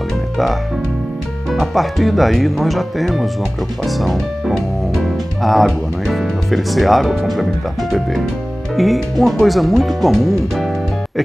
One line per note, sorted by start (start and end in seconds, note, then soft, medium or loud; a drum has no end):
0.09 0.45 A#1 medium
0.09 0.34 C5 medium
0.09 kick soft
0.09 hi-hat pedal medium
0.09 ride medium
0.34 0.46 A#4 medium
0.34 ride soft
0.47 0.83 A1 medium
0.47 0.71 D5 medium
0.47 kick soft
0.47 ride medium
0.71 1.18 D#3 medium
0.71 1.19 F3 medium
0.71 1.19 A#3 medium
0.71 1.19 C#4 medium
0.84 1.06 B1 medium
0.84 kick soft
0.84 ride soft
1.08 muted upright bass stroke soft
1.21 1.57 C#2 medium
1.21 kick soft
1.21 hi-hat pedal medium
1.21 ride medium
1.25 1.47 A#4 medium
1.45 1.57 D#3 medium
1.45 1.57 F3 medium
1.45 1.57 A#3 medium
1.45 1.57 C#4 medium
1.45 1.59 B4 loud
1.45 ride soft
1.59 1.95 D#2 medium
1.59 1.84 A#4 medium
1.59 kick soft
1.59 hi-hat pedal medium
1.59 ride medium
1.84 1.92 C#5 medium
1.96 2.32 F2 medium
1.96 2.17 D#3 medium
1.96 2.17 G3 medium
1.96 2.18 A3 medium
1.96 2.18 D4 medium
1.96 kick soft
1.96 ride medium
2.20 kick soft
2.33 2.55 G2 medium
2.33 kick soft
2.33 hi-hat pedal medium
2.33 ride medium
2.57 2.69 D#3 medium
2.57 2.69 G3 medium
2.57 2.69 A3 medium
2.57 2.69 D4 medium
2.57 muted upright bass stroke soft
2.57 ride soft
2.70 2.93 A2 medium
2.70 3.06 C5 medium
2.70 kick soft
2.70 ride medium
2.94 muted upright bass stroke soft
3.08 3.44 A#2 medium
3.08 3.44 D5 medium
3.08 kick soft
3.08 ride medium
3.45 3.81 A#1 medium
3.45 kick soft
3.45 hi-hat pedal soft
3.45 ride medium
3.57 snare soft
3.69 snare soft
3.69 ride soft
3.82 4.18 C2 medium
3.82 4.19 E3 medium
3.82 4.19 A3 medium
3.82 4.19 C4 medium
3.82 4.19 D4 medium
3.82 4.18 C5 medium
3.82 kick soft
3.82 hi-hat pedal soft
3.82 ride medium
4.07 snare soft
4.07 ride soft
4.19 4.55 D2 medium
4.19 4.55 D5 medium
4.19 kick soft
4.19 ride medium
4.44 4.55 F#3 medium
4.44 4.55 A3 medium
4.44 4.55 C4 medium
4.44 4.56 E4 medium
4.56 4.92 C2 medium
4.56 kick soft
4.56 ride medium
4.94 5.29 E2 medium
4.94 5.15 F#3 medium
4.94 5.15 A3 medium
4.94 5.16 C4 medium
4.94 5.15 E4 medium
4.94 5.30 C5 medium
4.94 kick soft
4.94 hi-hat pedal medium
4.94 ride medium
5.19 snare soft
5.31 5.67 G2 medium
5.31 5.67 D5 medium
5.31 kick soft
5.31 ride medium
5.55 5.66 E3 medium
5.55 5.66 A3 medium
5.55 5.67 B3 medium
5.55 5.67 D4 medium
5.68 6.03 D2 medium
5.68 kick soft
5.68 hi-hat pedal medium
5.68 ride medium
5.93 ride soft
6.05 6.41 F#2 medium
6.05 6.26 E3 medium
6.05 6.26 A3 medium
6.05 6.27 B3 medium
6.05 6.27 D4 medium
6.05 6.64 E4 medium
6.05 6.64 A4 medium
6.05 6.64 E5 medium
6.05 kick soft
6.05 hi-hat pedal medium
6.05 ride medium
6.09 6.64 B4 medium
6.29 ride soft
6.42 6.77 G2 medium
6.42 kick soft
6.42 ride medium
6.55 snare soft
6.65 7.00 E3 medium
6.65 7.00 A3 medium
6.65 7.00 B3 medium
6.65 7.01 D4 medium
6.65 7.01 E4 medium
6.65 7.01 G4 medium
6.65 7.01 B4 medium
6.65 snare soft
6.79 7.15 E2 medium
6.79 kick soft
6.79 hi-hat pedal medium
6.79 ride medium
7.03 7.51 E3 medium
7.03 7.51 A3 medium
7.03 7.51 B3 medium
7.03 7.51 D4 medium
7.03 7.50 A4 medium
7.03 7.50 B4 medium
7.03 7.50 D5 medium
7.03 kick medium
7.03 ride soft
7.15 7.52 G2 medium
7.15 hi-hat pedal medium
7.29 snare medium
7.41 mid tom medium
7.53 7.66 D#2 medium
7.53 kick medium
7.53 crash medium
7.66 7.77 C2 medium
7.78 7.89 A#1 medium
7.78 8.25 F4 medium
7.78 8.25 F5 medium
7.78 snare medium
7.90 8.26 C2 medium
7.90 kick soft
7.90 hi-hat pedal medium
7.90 ride medium
8.14 8.26 F3 medium
8.14 8.26 G3 medium
8.14 8.26 A#3 medium
8.14 8.27 C4 medium
8.14 ride soft
8.28 8.64 A#1 medium
8.28 8.64 C4 soft
8.28 8.64 D#4 soft
8.28 8.64 G4 soft
8.28 8.64 C5 medium
8.28 kick soft
8.28 hi-hat pedal medium
8.28 ride medium
8.64 9.00 B1 medium
8.64 8.66 D5 medium
8.64 kick soft
8.64 ride soft
8.69 9.24 D#4 medium
8.69 9.24 A4 medium
8.69 9.24 B4 medium
8.69 9.24 D#5 medium
9.02 9.24 C2 medium
9.02 kick soft
9.02 hi-hat pedal medium
9.02 ride medium
9.14 snare soft
9.26 9.38 D#3 medium
9.26 9.38 G3 medium
9.26 9.38 A3 medium
9.26 9.38 D4 medium
9.26 muted upright bass stroke soft
9.26 snare soft
9.26 ride soft
9.39 9.51 D2 medium
9.39 kick soft
9.39 hi-hat pedal soft
9.39 ride medium
9.43 9.76 F4 medium
9.43 9.76 F5 medium
9.51 9.62 B1 medium
9.63 9.75 A1 medium
9.63 ride soft
9.76 10.12 E2 medium
9.76 kick soft
9.76 ride medium
9.80 10.36 F#4 medium
9.80 10.36 B4 medium
9.80 10.36 D5 medium
9.80 10.35 F#5 medium
9.88 snare soft
10.01 snare soft
10.13 10.49 G2 medium
10.13 kick soft
10.13 hi-hat pedal medium
10.13 ride medium
10.37 kick soft
10.37 ride soft
10.50 10.86 F#2 medium
10.50 10.87 E3 medium
10.50 10.88 B3 medium
10.50 10.88 D4 medium
10.50 10.53 G4 medium
10.50 10.87 G5 medium
10.50 kick soft
10.50 hi-hat pedal medium
10.50 ride medium
10.54 10.87 G4 medium
10.54 10.87 D5 medium
10.54 10.87 E5 medium
10.75 ride soft
10.87 11.06 G2 medium
10.87 kick soft
10.87 ride medium
10.91 11.06 G#4 medium
10.91 11.06 D5 medium
10.91 11.06 F5 medium
10.91 11.06 G#5 medium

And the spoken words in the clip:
alimentar, a partir daí nós já temos uma preocupação com a água, né? em oferecer água complementar para o bebê. E uma coisa muito comum é